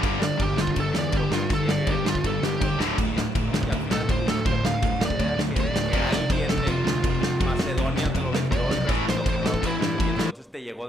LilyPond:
<<
  \new Staff \with { instrumentName = "Lead electric guitar" } { \time 4/4 \key g \lydian \tempo 4 = 163 r8 d''8 g'8 f'8 a'8 d''8 g'8 f'8 | a'8 d''8 g'8 f'8 a'8 g'4 r8 | r2 r8 a'8 c''8 a'8 | c''8 f''4 d''4 r8 d''4~ |
d''8 d''8 c''8 a'8 f'2~ | f'4 r2 d''4 | r8 c''8 c''8 a'8 e'2 | }
  \new Staff \with { instrumentName = "Distorted electric guitar" } { \clef bass \time 4/4 \key g \lydian <g, d g>8 <g, d>8 <g, d>8 <g, d>8 <g, d>8 <g, d>8 <g, d>8 <g, d>8 | <g, d>8 <g, d>8 <g, d>8 <g, d>8 <g, d>8 <g, d>8 <g, d>8 <d, a, d>8 | <d, a,>8 <d, a,>8 <d, a,>8 <d, a,>8 <d, a,>8 <d, a,>8 <d, a,>8 <d, a,>8 | <d, a,>8 <d, a,>8 <d, a,>8 <d, a,>8 <d, a,>8 <d, a,>8 <d, a,>8 <d, a,>8 |
<f, c f>8 <f, c>8 <f, c>8 <f, c>8 <f, c>8 <f, c>8 <f, c>8 <f, c>8 | <f, c>8 <f, c>8 <f, c>8 <f, c>8 <f, c>8 <f, c>8 <f, c>8 <f, c>8 | <a, e a>8 <a, e>8 <a, e>8 <a, e>8 <a, e>8 <a, e>8 <a, e>8 <a, e>8 | }
  \new Staff \with { instrumentName = "Overdriven electric guitar" } { \clef bass \time 4/4 \key g \lydian <g, d g>8 <g, d>8 <g, d>8 <g, d>8 <g, d>8 <g, d>8 <g, d>8 <g, d>8 | <g, d>8 <g, d>8 <g, d>8 <g, d>8 <g, d>8 <g, d>8 <g, d>8 <d, a, d>8 | <d, a,>8 <d, a,>8 <d, a,>8 <d, a,>8 <d, a,>8 <d, a,>8 <d, a,>8 <d, a,>8 | <d, a,>8 <d, a,>8 <d, a,>8 <d, a,>8 <d, a,>8 <d, a,>8 <d, a,>8 <d, a,>8 |
<f, c f>8 <f, c>8 <f, c>8 <f, c>8 <f, c>8 <f, c>8 <f, c>8 <f, c>8 | <f, c>8 <f, c>8 <f, c>8 <f, c>8 <f, c>8 <f, c>8 <f, c>8 <f, c>8 | <a, e a>8 <a, e>8 <a, e>8 <a, e>8 <a, e>8 <a, e>8 <a, e>8 <a, e>8 | }
  \new Staff \with { instrumentName = "Picked electric bass" } { \clef bass \time 4/4 \key g \lydian g,,4 g,,8 g,,8 g,,8 e,8 g,,8 g,8 | g,,4 g,,8 g,,8 g,,8 g,,8 g,,8 d,,8 | d,,4 d,,8 d,,8 d,,8 b,,8 d,,8 d,8 | d,,4 d,,8 d,,8 d,,8 d,,8 d,,8 d,,8 |
f,,4 f,,8 f,,8 f,,8 d,8 f,,8 f,8 | f,,4 f,,8 f,,8 f,,8 f,,8 f,,8 b,,8 | a,,4 a,,8 a,,8 a,,8 g,8 a,,8 a,8 | }
  \new DrumStaff \with { instrumentName = "Drums" } \drummode { \time 4/4 <cymc bd>8 sn8 <cymc bd>8 sn16 bd16 <cymc bd>8 sn8 <cymc bd>8 sn8 | <cymc bd>8 sn8 <cymc bd>8 sn16 bd16 <cymc bd>8 sn8 <cymc bd>8 sn8 | <cymc bd>8 sn8 <cymc bd>8 sn16 bd16 <cymc bd>8 sn8 <cymc bd>8 sn8 | <cymc bd>8 sn8 <cymc bd>8 sn16 bd16 <cymc bd>8 sn8 <cymc bd>8 sn8 |
<cymc bd>8 sn8 <cymc bd>8 sn16 bd16 <cymc bd>8 sn8 <cymc bd>8 sn8 | <cymc bd>8 sn8 <cymc bd>8 sn16 bd16 <cymc bd>8 sn8 <cymc bd>8 sn8 | <cymc bd>8 sn8 <cymc bd>8 sn16 bd16 <cymc bd>8 sn8 <cymc bd>8 sn8 | }
>>